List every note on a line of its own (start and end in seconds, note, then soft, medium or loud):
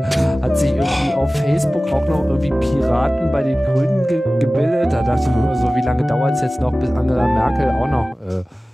0.00 0.34 E5 loud
0.17 0.30 E2 medium
0.17 0.36 G3 medium
0.17 0.36 C4 medium
0.17 0.36 E4 medium
0.17 0.36 A#4 loud
0.33 0.44 C2 medium
0.46 0.82 D2 loud
0.46 1.17 F#3 medium
0.46 1.18 D4 medium
0.46 1.18 E4 medium
0.46 1.18 C5 medium
0.46 0.75 D5 loud
0.77 1.08 F#5 loud
0.91 1.02 C2 medium
1.06 1.67 E5 loud
1.20 1.31 D2 loud
1.34 1.69 D3 loud
1.63 1.90 F#3 medium
1.63 1.90 D4 medium
1.63 1.90 E4 medium
1.63 1.90 C5 medium
1.63 2.52 D5 loud
1.92 2.15 D2 medium
2.07 2.14 F3 medium
2.07 2.51 D4 medium
2.07 2.50 E4 medium
2.07 2.50 C5 loud
2.14 2.54 F#3 medium
2.21 2.44 D2 medium
2.51 2.73 C2 loud
2.51 3.44 A#3 loud
2.51 3.44 E4 medium
2.51 3.44 G4 medium
2.51 3.44 C5 loud
2.80 3.15 C2 loud
2.80 3.40 E5 loud
3.24 3.35 D2 medium
3.39 3.99 D5 loud
3.53 3.64 C2 loud
3.67 4.02 C3 medium
3.97 4.57 C5 loud
4.25 4.48 A#2 medium
4.25 4.61 A#3 medium
4.25 4.61 E4 medium
4.25 4.61 G4 medium
4.25 4.61 C5 medium
4.54 4.67 C3 loud
4.54 4.86 E5 medium
4.83 4.96 E2 medium
4.83 5.01 A#3 medium
4.83 5.02 E4 medium
4.83 5.02 G4 medium
4.83 5.02 C5 medium
4.83 5.13 G5 loud
4.99 5.10 C2 medium
5.12 5.48 D2 loud
5.12 5.83 C4 medium
5.12 5.83 E4 medium
5.12 5.84 F#4 medium
5.12 5.84 D5 medium
5.12 5.97 F#5 loud
5.57 5.68 C2 medium
5.86 5.97 D2 loud
6.00 6.35 D3 medium
6.00 6.84 F#5 loud
6.28 6.55 C4 medium
6.28 6.55 E4 medium
6.28 6.56 F#4 medium
6.28 6.56 D5 medium
6.58 6.81 D2 loud
6.73 7.16 C4 loud
6.73 7.15 E4 medium
6.73 7.16 F#4 loud
6.73 7.16 D5 loud
6.88 7.10 D2 loud
7.16 7.39 C2 medium
7.16 8.10 A#3 medium
7.16 8.10 E4 medium
7.16 8.10 G4 medium
7.16 8.10 C5 loud
7.16 7.48 A5 loud
7.46 7.81 C2 loud
7.46 8.13 G5 loud
7.90 8.01 D2 medium